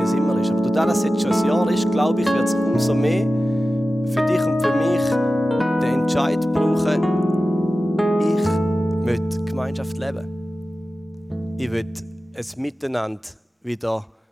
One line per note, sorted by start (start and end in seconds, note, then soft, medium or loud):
0.00 1.31 F#3 medium
0.00 1.31 A3 medium
0.00 2.28 C#4 medium
0.00 1.31 E4 medium
0.00 1.31 A4 medium
0.00 2.27 C#5 medium
0.83 1.27 G#3 medium
0.83 1.31 G#4 medium
1.31 1.74 F#3 soft
1.31 2.21 A3 medium
1.31 1.74 E4 medium
1.31 2.21 A4 medium
2.27 4.12 C#4 medium
2.27 4.21 C#5 loud
2.74 5.54 B2 medium
2.74 5.55 A3 soft
2.74 4.17 D#4 medium
4.17 4.61 D#4 medium
4.17 4.65 D#5 medium
4.64 5.08 C#4 medium
4.64 5.07 C#5 loud
5.12 5.30 B3 medium
5.12 5.30 B4 medium
5.51 5.58 A#4 medium
5.59 6.55 E3 medium
5.59 6.56 G#3 soft
5.59 6.50 B3 medium
5.59 8.41 D#4 medium
5.59 6.57 B4 medium
6.55 6.99 E3 medium
6.55 6.93 G#3 medium
6.55 7.03 E4 medium
6.55 6.96 G#4 medium
6.95 7.01 F4 medium
7.03 7.93 F#3 medium
7.03 8.05 F#4 medium
7.99 8.42 G#3 medium
7.99 8.46 G#4 medium
8.45 11.26 F#2 medium
8.45 11.26 E3 medium
8.45 11.30 A3 medium
8.45 13.17 A4 medium
11.30 11.93 F#2 soft
11.30 11.93 E3 soft
11.30 11.94 A3 medium